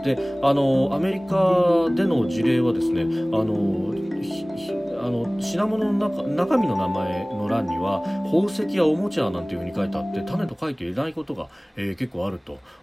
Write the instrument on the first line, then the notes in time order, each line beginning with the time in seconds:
kalimba
0.00 E5
0.17 G4 D5
0.37 D5
0.56 G4
0.74 G3
0.93 E5
1.11 A4
1.30 E3
1.49 F4
1.69 E4
1.87 B3
2.05 C5
2.24 C5
2.43 E4 B4
2.61 B4
2.80 E4
2.98 E3
3.17 C5
3.36 F4
3.55 G3
3.74 A4
3.92 G4
4.11 D4
4.31 E5
4.50 E5
4.69 G4 D5
4.87 D5
5.06 G4
5.24 G3
5.44 E5
5.63 A4
5.82 C4
6.00 D5
6.19 C5
6.38 G4
6.57 A5
6.75 A5
6.94 C5 G5
7.13 G5
7.31 C5
7.49 C4
7.68 A5
7.87 D5
8.05 G3
8.25 A4
8.43 A4
8.62 D4
8.81 E5
9.19 G4
9.38 E5
9.57 E5
9.76 G3
9.94 F5
10.13 G4
10.33 E3